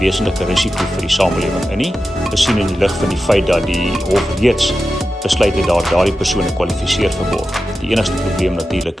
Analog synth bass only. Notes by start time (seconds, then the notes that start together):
Already playing: F#1
0.25 F#1
0.46 F#1
0.68 F#1
1.31 F#1
1.94 E1
2.15 E1
2.37 E1
2.68 E1
2.79 E1
3.00 E1
3.32 D1
3.63 D1
3.84 D1
4.06 D1
4.69 D1
5.32 D1
5.54 D1
5.75 D1
6.70 F#1
7.01 F#1
7.23 F#1
7.44 F#1
8.07 F#1
8.70 E1